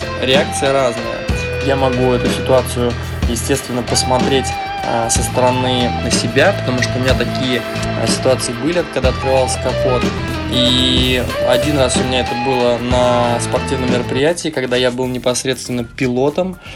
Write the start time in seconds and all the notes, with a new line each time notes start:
Already playing: A3 E4 F4 C5
0.00 F1 C5, ride
0.32 F1 G5, snare, ride
0.65 E5, ride
0.97 C5, ride
1.28 E1 G#3 E4 G4 B4 D5, kick, ride
1.61 ride
1.92 B1, ride
2.25 E1, snare, ride
2.58 ride
2.90 E1, ride
3.22 E1, kick, ride
3.54 ride
3.87 E1 G5, snare, ride
4.19 E1, snare, ride
4.51 ride
4.83 ride
5.15 A1 A3 E4 G4 C5, kick, ride
5.35 A5
5.47 ride
5.66 G5
5.80 E2, ride
5.99 E5
6.11 A1, snare, ride
6.45 E5, ride
6.78 A1, ride
7.09 A1, kick, ride
7.43 ride
7.74 A1, snare, ride
8.07 A1, snare, ride
8.39 ride
8.72 ride
9.01 E1 G3 G#3 E4 D5 D6, kick, ride
9.23 G#5
9.37 G5, ride
9.55 E5
9.67 B1, ride
9.72 D5
9.88 G#4
9.99 E1, snare, ride
10.04 G4
10.18 E4
10.34 D#4, ride
10.54 D4
10.63 E1, ride
10.69 E4
10.97 E1, kick, ride
11.29 D5, ride
11.61 E1 E5, ride
11.92 E1 G5, snare, ride
12.26 G#5, ride
12.60 A3 B3, ride
12.65 C4 D4
12.70 E4 F4
12.75 G4 A4
12.81 B4 C5
12.86 A3 G4 C5 D5
12.90 A1 E4 G4 C5, kick, ride
13.23 E4 A4, ride
13.55 E2 A4, ride
13.87 A1, snare, ride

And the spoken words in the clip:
Реакция разная. Я могу эту ситуацию, естественно, посмотреть э, со стороны на себя, потому что у меня такие э, ситуации были, когда открывался капот. И один раз у меня это было на спортивном мероприятии, когда я был непосредственно пилотом.